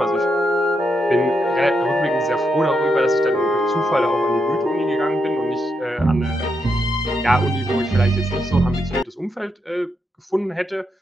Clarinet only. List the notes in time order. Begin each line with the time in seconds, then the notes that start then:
Already playing: F5
0.15 C#5
0.79 D5
1.43 A#4
1.85 D5
2.06 D#5
2.70 A#4
3.35 G#4
3.98 F4
4.66 D#4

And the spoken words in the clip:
Also ich bin rückblickend sehr froh darüber, dass ich dann durch Zufall auch an die Goethe-Uni gegangen bin und nicht äh, an eine ja, Uni, wo ich vielleicht jetzt nicht so ein ambitioniertes Umfeld äh, gefunden hätte.